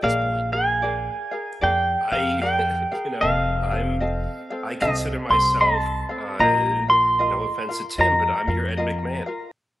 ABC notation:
X:1
M:4/4
L:1/8
Q:"Swing" 1/4=75
K:Bbmix
V:1 name="Pedal steel guitar"
f a3 g f g2 | f4 e c' =a2 | b c'3 b4 |]
V:2 name="Ukulele"
[ABdf] [ABf] [ABdf] [ABf] [ABdf] [ABf] [ABdf] [ABf] | [C=Aef] [CAf] [CAef] [CAf] [CAef] [CAf] [CAef] [CAf] | [FBef] [FBf] [FBef] [FBf] [FBef] [FBf] [FBef] [FBf] |]
V:3 name="Upright bass" clef=bass
B,,,4 F,, F,,3 | F,,,4 C,, C,,3 | B,,,4 F,, F,,3 |]